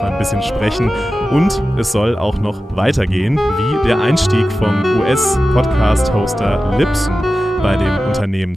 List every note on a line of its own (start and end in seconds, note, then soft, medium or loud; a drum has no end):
0.00 0.12 A#3 medium
0.07 0.20 C#2 loud
0.07 0.34 C#4 medium
0.20 0.33 A#1 medium
0.34 0.45 F#1 medium
0.34 0.50 A#3 medium
0.45 0.82 G#1 medium
0.45 0.63 C4 medium
0.61 0.76 D#4 medium
0.74 0.89 F#4 medium
0.83 0.95 A1 medium
0.87 1.10 A#4 loud
0.95 1.08 G#1 medium
1.08 1.20 F#1 medium
1.08 1.28 G#4 medium
1.21 1.33 A#1 medium
1.26 1.61 G4 medium
1.33 1.45 G1 medium
1.46 1.57 F1 medium
1.58 1.81 C2 loud
1.82 muted upright bass stroke soft
1.94 2.31 F2 medium
2.33 2.69 G2 medium
2.70 2.83 A2 medium
2.83 2.94 G2 medium
2.95 3.06 E2 medium
3.07 3.20 G2 medium
3.20 3.31 E2 medium
3.32 3.44 C2 medium
3.36 3.51 G#4 loud
3.45 3.68 D2 medium
3.49 3.74 A4 loud
3.69 3.90 G4 loud
3.69 muted upright bass stroke soft
3.83 4.19 A2 medium
3.88 4.13 F#4 medium
4.12 4.26 E4 medium
4.21 4.57 G2 medium
4.25 4.47 F#4 medium
4.48 4.63 A3 soft
4.58 4.94 F#2 medium
4.58 4.83 D4 medium
4.84 5.00 F#4 loud
4.96 5.32 E2 medium
4.96 5.14 G4 medium
5.13 5.26 A4 loud
5.24 5.37 G4 medium
5.33 5.69 C2 loud
5.33 5.60 F#4 medium
5.59 5.76 E4 medium
5.71 6.07 B1 loud
5.71 5.97 D4 medium
5.98 6.13 C4 medium
6.08 6.44 A1 medium
6.08 6.35 B3 medium
6.34 6.49 A#3 loud
6.45 6.81 E1 medium
6.45 6.71 G#3 medium
6.71 6.77 B3 medium
6.82 7.19 G#1 loud
6.82 7.10 D4 medium
7.08 7.21 F4 medium
7.20 7.57 A1 medium
7.20 7.61 F#4 medium
7.57 7.94 B1 medium
7.57 7.87 E4 medium
7.85 7.99 D4 medium
7.95 8.21 C2 medium
7.95 8.21 C4 medium